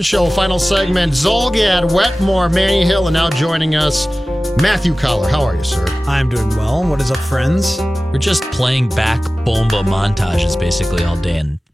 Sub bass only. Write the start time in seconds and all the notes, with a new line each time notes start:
0.13 G1
1.25 G1
1.73 D1
2.04 A#1
3.81 G1
4.27 G1
5.23 C2
6.36 C2
6.83 G1
7.15 D#2
7.79 D#2
8.91 D#2
9.55 D#1
10.34 G1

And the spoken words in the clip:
Show, final segment. Zulgad, Wetmore, Manny Hill, and now joining us, Matthew Coller. How are you, sir? I'm doing well. What is up, friends? We're just playing back bomba montages basically all day and